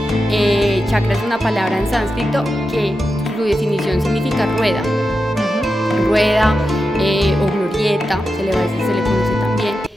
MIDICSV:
0, 0, Header, 1, 8, 480
1, 0, Start_track
1, 0, Key_signature, 0, "minor"
1, 0, Tempo, 526778
1, 88, Time_signature, 4, 2, 24, 8
1, 8988, End_track
2, 0, Start_track
2, 0, Title_t, "Cuban tres"
2, 0, Program_c, 0, 25
2, 83, Note_on_c, 0, 60, 78
2, 552, Note_off_c, 0, 60, 0
2, 563, Note_on_c, 0, 69, 75
2, 1033, Note_off_c, 0, 69, 0
2, 1044, Note_on_c, 0, 72, 74
2, 1277, Note_off_c, 0, 72, 0
2, 1281, Note_on_c, 0, 64, 72
2, 1752, Note_off_c, 0, 64, 0
2, 1759, Note_on_c, 0, 62, 81
2, 2231, Note_off_c, 0, 62, 0
2, 2239, Note_on_c, 0, 65, 76
2, 2712, Note_off_c, 0, 65, 0
2, 2728, Note_on_c, 0, 74, 80
2, 3196, Note_off_c, 0, 74, 0
2, 3210, Note_on_c, 0, 69, 76
2, 3678, Note_off_c, 0, 69, 0
2, 3689, Note_on_c, 0, 72, 75
2, 3924, Note_off_c, 0, 72, 0
2, 3927, Note_on_c, 0, 60, 81
2, 4397, Note_off_c, 0, 60, 0
2, 4412, Note_on_c, 0, 69, 68
2, 4879, Note_off_c, 0, 69, 0
2, 4894, Note_on_c, 0, 72, 78
2, 5127, Note_off_c, 0, 72, 0
2, 5133, Note_on_c, 0, 64, 80
2, 5600, Note_off_c, 0, 64, 0
2, 5614, Note_on_c, 0, 62, 80
2, 6080, Note_off_c, 0, 62, 0
2, 6095, Note_on_c, 0, 65, 81
2, 6560, Note_off_c, 0, 65, 0
2, 6573, Note_on_c, 0, 74, 74
2, 7039, Note_off_c, 0, 74, 0
2, 7052, Note_on_c, 0, 69, 76
2, 7518, Note_off_c, 0, 69, 0
2, 7528, Note_on_c, 0, 72, 77
2, 7763, Note_off_c, 0, 72, 0
2, 7764, Note_on_c, 0, 60, 75
2, 8234, Note_off_c, 0, 60, 0
2, 8249, Note_on_c, 0, 69, 66
2, 8716, Note_off_c, 0, 69, 0
2, 8725, Note_on_c, 0, 72, 76
2, 8961, Note_off_c, 0, 72, 0
2, 8988, End_track
3, 0, Start_track
3, 0, Title_t, "Trumpet"
3, 0, Program_c, 1, 56
3, 3693, Note_on_c, 1, 65, 82
3, 3801, Note_off_c, 1, 65, 0
3, 3929, Note_on_c, 1, 69, 98
3, 4403, Note_on_c, 1, 72, 107
3, 4416, Note_off_c, 1, 69, 0
3, 4874, Note_off_c, 1, 72, 0
3, 4880, Note_on_c, 1, 74, 115
3, 5120, Note_on_c, 1, 72, 107
3, 5134, Note_off_c, 1, 74, 0
3, 5601, Note_off_c, 1, 72, 0
3, 5606, Note_on_c, 1, 71, 96
3, 6083, Note_on_c, 1, 69, 91
3, 6096, Note_off_c, 1, 71, 0
3, 6505, Note_off_c, 1, 69, 0
3, 6513, Note_on_c, 1, 69, 61
3, 6567, Note_on_c, 1, 68, 93
3, 6581, Note_off_c, 1, 69, 0
3, 7290, Note_off_c, 1, 68, 0
3, 7780, Note_on_c, 1, 69, 95
3, 7886, Note_off_c, 1, 69, 0
3, 8016, Note_on_c, 1, 71, 104
3, 8697, Note_off_c, 1, 71, 0
3, 8749, Note_on_c, 1, 69, 97
3, 8988, Note_off_c, 1, 69, 0
3, 8988, End_track
4, 0, Start_track
4, 0, Title_t, "Violin section"
4, 0, Program_c, 2, 48
4, 0, Note_on_c, 2, 69, 113
4, 294, Note_off_c, 2, 69, 0
4, 326, Note_on_c, 2, 68, 113
4, 775, Note_off_c, 2, 68, 0
4, 813, Note_on_c, 2, 68, 95
4, 1035, Note_off_c, 2, 68, 0
4, 1045, Note_on_c, 2, 69, 93
4, 2009, Note_off_c, 2, 69, 0
4, 8988, End_track
5, 0, Start_track
5, 0, Title_t, "Nylon-string guitar"
5, 0, Program_c, 3, 24
5, 82, Note_on_c, 3, 52, 70
5, 89, Note_on_c, 3, 57, 89
5, 96, Note_on_c, 3, 60, 90
5, 98, Note_on_c, 3, 64, 81
5, 309, Note_off_c, 3, 64, 0
5, 316, Note_off_c, 3, 52, 0
5, 316, Note_off_c, 3, 60, 0
5, 319, Note_off_c, 3, 57, 0
5, 320, Note_on_c, 3, 64, 73
5, 327, Note_on_c, 3, 60, 67
5, 333, Note_on_c, 3, 57, 59
5, 553, Note_off_c, 3, 57, 0
5, 555, Note_off_c, 3, 64, 0
5, 555, Note_on_c, 3, 52, 47
5, 556, Note_off_c, 3, 60, 0
5, 564, Note_on_c, 3, 57, 49
5, 567, Note_on_c, 3, 60, 55
5, 574, Note_on_c, 3, 64, 55
5, 1030, Note_off_c, 3, 52, 0
5, 1034, Note_off_c, 3, 57, 0
5, 1036, Note_off_c, 3, 60, 0
5, 1038, Note_off_c, 3, 64, 0
5, 1523, Note_on_c, 3, 52, 53
5, 1527, Note_on_c, 3, 57, 47
5, 1533, Note_on_c, 3, 60, 51
5, 1538, Note_on_c, 3, 64, 46
5, 1749, Note_off_c, 3, 64, 0
5, 1756, Note_off_c, 3, 60, 0
5, 1758, Note_off_c, 3, 52, 0
5, 1760, Note_off_c, 3, 57, 0
5, 1760, Note_on_c, 3, 64, 69
5, 1767, Note_on_c, 3, 60, 58
5, 1772, Note_on_c, 3, 57, 50
5, 1994, Note_off_c, 3, 57, 0
5, 1997, Note_off_c, 3, 64, 0
5, 2000, Note_off_c, 3, 60, 0
5, 2000, Note_on_c, 3, 50, 84
5, 2005, Note_on_c, 3, 57, 77
5, 2013, Note_on_c, 3, 62, 80
5, 2015, Note_on_c, 3, 65, 84
5, 2235, Note_off_c, 3, 65, 0
5, 2237, Note_off_c, 3, 50, 0
5, 2239, Note_off_c, 3, 57, 0
5, 2243, Note_off_c, 3, 62, 0
5, 2246, Note_on_c, 3, 65, 72
5, 2253, Note_on_c, 3, 62, 65
5, 2257, Note_on_c, 3, 57, 52
5, 2475, Note_off_c, 3, 57, 0
5, 2480, Note_off_c, 3, 65, 0
5, 2481, Note_off_c, 3, 62, 0
5, 2484, Note_on_c, 3, 50, 47
5, 2486, Note_on_c, 3, 57, 55
5, 2492, Note_on_c, 3, 62, 55
5, 2499, Note_on_c, 3, 65, 52
5, 2959, Note_off_c, 3, 50, 0
5, 2960, Note_off_c, 3, 57, 0
5, 2963, Note_off_c, 3, 62, 0
5, 2967, Note_off_c, 3, 65, 0
5, 3456, Note_on_c, 3, 50, 49
5, 3459, Note_on_c, 3, 57, 48
5, 3464, Note_on_c, 3, 62, 47
5, 3468, Note_on_c, 3, 65, 50
5, 3679, Note_off_c, 3, 65, 0
5, 3685, Note_off_c, 3, 50, 0
5, 3685, Note_off_c, 3, 62, 0
5, 3687, Note_off_c, 3, 57, 0
5, 3690, Note_on_c, 3, 65, 72
5, 3696, Note_on_c, 3, 62, 60
5, 3704, Note_on_c, 3, 57, 55
5, 3923, Note_off_c, 3, 57, 0
5, 3923, Note_off_c, 3, 65, 0
5, 3926, Note_off_c, 3, 62, 0
5, 3929, Note_on_c, 3, 52, 77
5, 3934, Note_on_c, 3, 57, 77
5, 3938, Note_on_c, 3, 60, 82
5, 3946, Note_on_c, 3, 64, 76
5, 4162, Note_off_c, 3, 52, 0
5, 4162, Note_off_c, 3, 64, 0
5, 4165, Note_off_c, 3, 57, 0
5, 4166, Note_off_c, 3, 60, 0
5, 4173, Note_on_c, 3, 64, 70
5, 4180, Note_on_c, 3, 60, 65
5, 4186, Note_on_c, 3, 57, 52
5, 4404, Note_off_c, 3, 64, 0
5, 4408, Note_off_c, 3, 57, 0
5, 4408, Note_off_c, 3, 60, 0
5, 4414, Note_on_c, 3, 52, 51
5, 4419, Note_on_c, 3, 57, 52
5, 4425, Note_on_c, 3, 60, 55
5, 4429, Note_on_c, 3, 64, 51
5, 4885, Note_off_c, 3, 52, 0
5, 4887, Note_off_c, 3, 57, 0
5, 4888, Note_off_c, 3, 60, 0
5, 4893, Note_off_c, 3, 64, 0
5, 5379, Note_on_c, 3, 52, 49
5, 5382, Note_on_c, 3, 57, 46
5, 5389, Note_on_c, 3, 60, 52
5, 5392, Note_on_c, 3, 64, 48
5, 5603, Note_off_c, 3, 64, 0
5, 5607, Note_off_c, 3, 52, 0
5, 5609, Note_off_c, 3, 57, 0
5, 5612, Note_off_c, 3, 60, 0
5, 5614, Note_on_c, 3, 64, 65
5, 5623, Note_on_c, 3, 60, 51
5, 5629, Note_on_c, 3, 57, 60
5, 5844, Note_off_c, 3, 57, 0
5, 5845, Note_off_c, 3, 64, 0
5, 5845, Note_on_c, 3, 50, 75
5, 5849, Note_off_c, 3, 60, 0
5, 5855, Note_on_c, 3, 57, 82
5, 5857, Note_on_c, 3, 62, 75
5, 5862, Note_on_c, 3, 65, 87
5, 6079, Note_off_c, 3, 65, 0
5, 6080, Note_off_c, 3, 50, 0
5, 6085, Note_off_c, 3, 57, 0
5, 6086, Note_off_c, 3, 62, 0
5, 6090, Note_on_c, 3, 65, 68
5, 6097, Note_on_c, 3, 62, 67
5, 6104, Note_on_c, 3, 57, 61
5, 6322, Note_off_c, 3, 57, 0
5, 6323, Note_off_c, 3, 65, 0
5, 6326, Note_off_c, 3, 62, 0
5, 6326, Note_on_c, 3, 50, 47
5, 6333, Note_on_c, 3, 57, 55
5, 6339, Note_on_c, 3, 62, 56
5, 6342, Note_on_c, 3, 65, 60
5, 6800, Note_off_c, 3, 50, 0
5, 6802, Note_off_c, 3, 57, 0
5, 6803, Note_off_c, 3, 62, 0
5, 6805, Note_off_c, 3, 65, 0
5, 7287, Note_on_c, 3, 50, 52
5, 7291, Note_on_c, 3, 57, 53
5, 7297, Note_on_c, 3, 62, 52
5, 7302, Note_on_c, 3, 65, 55
5, 7516, Note_off_c, 3, 65, 0
5, 7520, Note_off_c, 3, 50, 0
5, 7522, Note_off_c, 3, 62, 0
5, 7523, Note_off_c, 3, 57, 0
5, 7527, Note_on_c, 3, 65, 68
5, 7533, Note_on_c, 3, 62, 60
5, 7543, Note_on_c, 3, 57, 55
5, 7761, Note_off_c, 3, 65, 0
5, 7763, Note_off_c, 3, 62, 0
5, 7769, Note_off_c, 3, 57, 0
5, 7771, Note_on_c, 3, 52, 80
5, 7779, Note_on_c, 3, 57, 80
5, 7781, Note_on_c, 3, 60, 80
5, 7784, Note_on_c, 3, 64, 91
5, 7993, Note_off_c, 3, 64, 0
5, 7999, Note_off_c, 3, 60, 0
5, 8003, Note_off_c, 3, 52, 0
5, 8004, Note_on_c, 3, 64, 72
5, 8005, Note_off_c, 3, 57, 0
5, 8010, Note_on_c, 3, 60, 72
5, 8015, Note_on_c, 3, 57, 64
5, 8239, Note_off_c, 3, 64, 0
5, 8242, Note_off_c, 3, 60, 0
5, 8244, Note_off_c, 3, 57, 0
5, 8250, Note_on_c, 3, 52, 48
5, 8257, Note_on_c, 3, 57, 57
5, 8259, Note_on_c, 3, 60, 52
5, 8263, Note_on_c, 3, 64, 58
5, 8721, Note_off_c, 3, 52, 0
5, 8725, Note_off_c, 3, 57, 0
5, 8726, Note_off_c, 3, 60, 0
5, 8728, Note_off_c, 3, 64, 0
5, 8988, End_track
6, 0, Start_track
6, 0, Title_t, "Upright bass"
6, 0, Program_c, 4, 32
6, 78, Note_on_c, 4, 33, 92
6, 540, Note_off_c, 4, 33, 0
6, 559, Note_on_c, 4, 33, 90
6, 792, Note_off_c, 4, 33, 0
6, 802, Note_on_c, 4, 33, 107
6, 1034, Note_off_c, 4, 33, 0
6, 1278, Note_on_c, 4, 45, 91
6, 1626, Note_off_c, 4, 45, 0
6, 1640, Note_on_c, 4, 33, 101
6, 1988, Note_off_c, 4, 33, 0
6, 2001, Note_on_c, 4, 38, 91
6, 2463, Note_off_c, 4, 38, 0
6, 2484, Note_on_c, 4, 38, 84
6, 2716, Note_off_c, 4, 38, 0
6, 2726, Note_on_c, 4, 38, 101
6, 2958, Note_off_c, 4, 38, 0
6, 3209, Note_on_c, 4, 50, 85
6, 3554, Note_off_c, 4, 50, 0
6, 3567, Note_on_c, 4, 38, 99
6, 3912, Note_off_c, 4, 38, 0
6, 3924, Note_on_c, 4, 33, 95
6, 4385, Note_off_c, 4, 33, 0
6, 4407, Note_on_c, 4, 33, 94
6, 4638, Note_off_c, 4, 33, 0
6, 4644, Note_on_c, 4, 33, 104
6, 4877, Note_off_c, 4, 33, 0
6, 5124, Note_on_c, 4, 45, 93
6, 5471, Note_off_c, 4, 45, 0
6, 5482, Note_on_c, 4, 33, 91
6, 5830, Note_off_c, 4, 33, 0
6, 5847, Note_on_c, 4, 38, 98
6, 6307, Note_off_c, 4, 38, 0
6, 6326, Note_on_c, 4, 38, 90
6, 6558, Note_off_c, 4, 38, 0
6, 6569, Note_on_c, 4, 38, 109
6, 6800, Note_off_c, 4, 38, 0
6, 7052, Note_on_c, 4, 50, 78
6, 7395, Note_off_c, 4, 50, 0
6, 7411, Note_on_c, 4, 40, 92
6, 7754, Note_off_c, 4, 40, 0
6, 7772, Note_on_c, 4, 33, 85
6, 8228, Note_off_c, 4, 33, 0
6, 8250, Note_on_c, 4, 33, 95
6, 8479, Note_off_c, 4, 33, 0
6, 8491, Note_on_c, 4, 33, 99
6, 8719, Note_off_c, 4, 33, 0
6, 8988, End_track
7, 0, Start_track
7, 0, Title_t, "Muted nylon-string guitar strokes"
7, 1041, Note_on_c, 9, 29, 69
7, 1132, Note_off_c, 9, 29, 0
7, 2970, Note_on_c, 9, 29, 69
7, 3061, Note_off_c, 9, 29, 0
7, 4898, Note_on_c, 9, 29, 68
7, 4989, Note_off_c, 9, 29, 0
7, 6812, Note_on_c, 9, 29, 67
7, 6903, Note_off_c, 9, 29, 0
7, 8731, Note_on_c, 9, 29, 74
7, 8822, Note_off_c, 9, 29, 0
7, 8988, End_track
8, 0, Start_track
8, 0, Title_t, "Drums"
8, 83, Note_on_c, 9, 60, 63
8, 174, Note_off_c, 9, 60, 0
8, 326, Note_on_c, 9, 60, 31
8, 327, Note_on_c, 9, 75, 70
8, 417, Note_off_c, 9, 60, 0
8, 418, Note_off_c, 9, 75, 0
8, 561, Note_on_c, 9, 60, 59
8, 652, Note_off_c, 9, 60, 0
8, 802, Note_on_c, 9, 60, 35
8, 894, Note_off_c, 9, 60, 0
8, 1041, Note_on_c, 9, 60, 69
8, 1132, Note_off_c, 9, 60, 0
8, 1290, Note_on_c, 9, 75, 71
8, 1381, Note_off_c, 9, 75, 0
8, 1525, Note_on_c, 9, 60, 71
8, 1525, Note_on_c, 9, 61, 88
8, 1616, Note_off_c, 9, 60, 0
8, 1616, Note_off_c, 9, 61, 0
8, 1765, Note_on_c, 9, 60, 37
8, 1856, Note_off_c, 9, 60, 0
8, 2005, Note_on_c, 9, 60, 67
8, 2012, Note_on_c, 9, 75, 65
8, 2096, Note_off_c, 9, 60, 0
8, 2103, Note_off_c, 9, 75, 0
8, 2252, Note_on_c, 9, 60, 36
8, 2344, Note_off_c, 9, 60, 0
8, 2489, Note_on_c, 9, 75, 63
8, 2494, Note_on_c, 9, 60, 52
8, 2580, Note_off_c, 9, 75, 0
8, 2585, Note_off_c, 9, 60, 0
8, 2973, Note_on_c, 9, 60, 65
8, 3064, Note_off_c, 9, 60, 0
8, 3215, Note_on_c, 9, 60, 38
8, 3307, Note_off_c, 9, 60, 0
8, 3452, Note_on_c, 9, 60, 67
8, 3452, Note_on_c, 9, 61, 92
8, 3454, Note_on_c, 9, 75, 62
8, 3543, Note_off_c, 9, 60, 0
8, 3543, Note_off_c, 9, 61, 0
8, 3545, Note_off_c, 9, 75, 0
8, 3696, Note_on_c, 9, 60, 37
8, 3787, Note_off_c, 9, 60, 0
8, 3932, Note_on_c, 9, 60, 67
8, 4023, Note_off_c, 9, 60, 0
8, 4170, Note_on_c, 9, 60, 37
8, 4175, Note_on_c, 9, 75, 72
8, 4261, Note_off_c, 9, 60, 0
8, 4267, Note_off_c, 9, 75, 0
8, 4414, Note_on_c, 9, 60, 56
8, 4505, Note_off_c, 9, 60, 0
8, 4657, Note_on_c, 9, 60, 34
8, 4748, Note_off_c, 9, 60, 0
8, 4896, Note_on_c, 9, 60, 61
8, 4987, Note_off_c, 9, 60, 0
8, 5135, Note_on_c, 9, 75, 68
8, 5227, Note_off_c, 9, 75, 0
8, 5382, Note_on_c, 9, 60, 69
8, 5382, Note_on_c, 9, 61, 89
8, 5473, Note_off_c, 9, 60, 0
8, 5473, Note_off_c, 9, 61, 0
8, 5619, Note_on_c, 9, 60, 38
8, 5710, Note_off_c, 9, 60, 0
8, 5856, Note_on_c, 9, 75, 68
8, 5860, Note_on_c, 9, 60, 71
8, 5947, Note_off_c, 9, 75, 0
8, 5951, Note_off_c, 9, 60, 0
8, 6095, Note_on_c, 9, 60, 35
8, 6186, Note_off_c, 9, 60, 0
8, 6335, Note_on_c, 9, 60, 55
8, 6337, Note_on_c, 9, 75, 69
8, 6426, Note_off_c, 9, 60, 0
8, 6428, Note_off_c, 9, 75, 0
8, 6817, Note_on_c, 9, 60, 68
8, 6908, Note_off_c, 9, 60, 0
8, 7057, Note_on_c, 9, 60, 37
8, 7148, Note_off_c, 9, 60, 0
8, 7292, Note_on_c, 9, 75, 65
8, 7298, Note_on_c, 9, 60, 79
8, 7298, Note_on_c, 9, 61, 80
8, 7383, Note_off_c, 9, 75, 0
8, 7389, Note_off_c, 9, 60, 0
8, 7389, Note_off_c, 9, 61, 0
8, 7542, Note_on_c, 9, 60, 42
8, 7633, Note_off_c, 9, 60, 0
8, 7780, Note_on_c, 9, 60, 68
8, 7871, Note_off_c, 9, 60, 0
8, 8014, Note_on_c, 9, 75, 65
8, 8024, Note_on_c, 9, 60, 38
8, 8105, Note_off_c, 9, 75, 0
8, 8115, Note_off_c, 9, 60, 0
8, 8260, Note_on_c, 9, 60, 56
8, 8351, Note_off_c, 9, 60, 0
8, 8503, Note_on_c, 9, 60, 35
8, 8595, Note_off_c, 9, 60, 0
8, 8746, Note_on_c, 9, 60, 69
8, 8837, Note_off_c, 9, 60, 0
8, 8988, End_track
0, 0, End_of_file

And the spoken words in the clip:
eh, chakra es una palabra en sánscrito que su definición significa rueda. Rueda eh, o glorieta, se le, a veces se le conoce también,